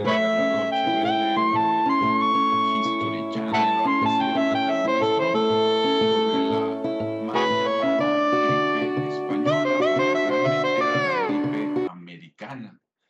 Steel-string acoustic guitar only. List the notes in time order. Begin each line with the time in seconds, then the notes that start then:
0.04 A2 A3
0.38 C#4
0.54 A2
0.87 E4
1.03 A2
1.36 A3
1.53 A2
1.86 C#4
2.01 A2 A3
2.34 C#4
2.52 A2
2.85 E4
3.01 A2
3.35 A3
3.52 A2
3.85 C#4
4.01 A2 A3
4.35 C#4
4.52 A2
4.85 E4
5.00 A2
5.34 A3
5.50 A2
5.84 C#4
6.01 A2 A3
6.33 C#4
6.50 A2
6.84 E4
7.00 A2
7.33 A3
7.50 A2
7.83 C#4
7.98 D3 D4
8.32 F#4
8.49 D3
8.81 F#4
8.97 D3
9.30 D4
9.46 D3
9.80 F#4
9.96 D3 D4
10.29 F#4
10.46 D3
10.78 F#4
10.94 D3
11.29 D4
11.44 D3
11.76 F#4